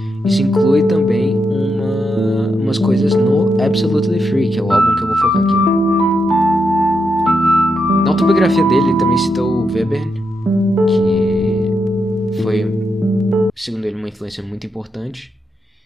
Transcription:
Already playing: tine electric piano A2
0.25 tine electric piano G3
0.56 tine electric piano A4
1.20 tine electric piano A2
2.16 tine electric piano A2
2.81 tine electric piano G3
3.11 tine electric piano A4
3.75 tine electric piano A2
4.70 tine electric piano E2, vibraphone E6
5.21 vibraphone D6
5.34 tine electric piano G3
5.67 tine electric piano E4
6.00 vibraphone B5
6.30 tine electric piano E2, vibraphone A5
7.26 tine electric piano E2, vibraphone E6
7.76 vibraphone D6
7.89 tine electric piano G3
8.22 tine electric piano E4
8.56 vibraphone B5
8.87 tine electric piano E2, vibraphone B5
9.83 tine electric piano A2
10.46 tine electric piano G3
10.78 tine electric piano A4
11.42 tine electric piano A2
12.38 tine electric piano A2
13.02 tine electric piano G3
13.33 tine electric piano A4

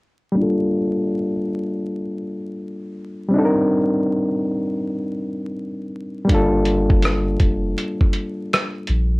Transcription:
0.32 reed electric piano G3 A#3
0.37 reed electric piano D4 F4
0.42 reed electric piano A4
3.29 reed electric piano G3 C4
3.34 reed electric piano D4 D#4
3.38 reed electric piano A4
3.45 reed electric piano A#4
6.25 reed electric piano G3 A#3
6.29 sub bass G1, reed electric piano D4 F4, kick, closed hi-hat
6.34 reed electric piano A4
6.65 closed hi-hat
6.90 kick
7.02 cross-stick, closed hi-hat
7.40 sub bass F1, kick, closed hi-hat
7.78 closed hi-hat
8.01 kick
8.13 closed hi-hat
8.53 cross-stick, closed hi-hat
8.87 sub bass A#1, closed hi-hat

